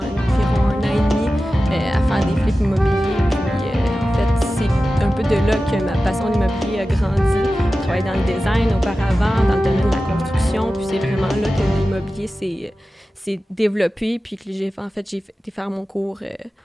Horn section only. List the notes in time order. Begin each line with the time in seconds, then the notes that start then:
0.15 G3 G4
2.91 D4 D5
3.19 C4 C5
3.86 A#3 A#4
4.55 G3 G4
7.32 D4 D5
7.60 C4 C5
8.28 A#3 A#4
8.97 G3 G4
11.57 G3 A#3 F4 A#4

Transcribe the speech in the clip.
environ un an et demi à faire des flips immobiliers, puis en fait, c'est un peu de là que ma passion de l'immobilier a grandi. Je travaillais dans le design auparavant, dans le domaine de la construction, puis c'est vraiment là que l'immobilier s'est développé, puis que j'ai en fait j'ai faire mon cours euh,